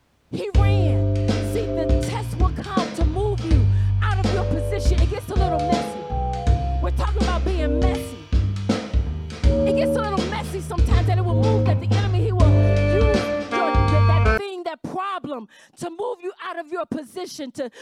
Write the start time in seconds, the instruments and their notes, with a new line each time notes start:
0.54 upright bass G1, vibraphone D4 G4 C5 E5, kick, ride
1.15 ride
1.28 snare, hi-hat pedal, ride
1.54 snare
1.64 vibraphone D4 G4 C5 E5
1.89 upright bass A#1, kick, ride
2.03 ride
2.40 upright bass D2, kick
2.64 ride
2.77 snare, hi-hat pedal, ride
3.01 kick
3.13 upright bass A#1
3.38 snare, ride
3.51 upright bass G1, kick, ride
4.11 ride
4.24 vibraphone F4 G#4 B4 D5, snare, hi-hat pedal, ride
4.85 upright bass B1, kick, ride
4.98 kick, ride
5.34 upright bass D2, vibraphone F4 G#4 B4 F5, kick, snare
5.59 ride
5.72 vibraphone G#5, snare, hi-hat pedal, ride
6.09 upright bass B1, vibraphone G5
6.33 vibraphone F5, ride
6.46 upright bass C2, kick, ride
7.07 ride
7.20 snare, hi-hat pedal, ride
7.46 snare
7.57 vibraphone C4 F4 A#4 D5
7.82 upright bass D#2, kick, ride
7.95 ride
8.32 upright bass G2, kick, snare
8.56 ride
8.69 snare, hi-hat pedal, ride
8.94 kick
9.06 upright bass D#2
9.30 snare, ride
9.42 upright bass D#2, vibraphone A#3 D#4 G#4 C#5, kick, ride
10.04 ride
10.17 snare, hi-hat pedal, ride
10.43 snare
10.78 upright bass F#2, kick, ride
10.91 upright bass G#1, kick, snare
11.28 upright bass G#1, vibraphone A#3 D#4 G#4 C5
11.42 snare
11.65 upright bass G#2, mid tom
11.91 snare
12.02 upright bass G#1
12.39 upright bass G1, vibraphone D4 G4 C5 E5, tenor saxophone D4, kick, ride
12.76 ride
13.01 upright bass A1, kick
13.14 snare, hi-hat pedal, ride
13.39 snare
13.50 tenor saxophone A#3, vibraphone D4 G4 C5 G5, ride
13.75 upright bass G1, kick
13.88 upright bass G1, ride
14.25 tenor saxophone A3, kick, snare, ride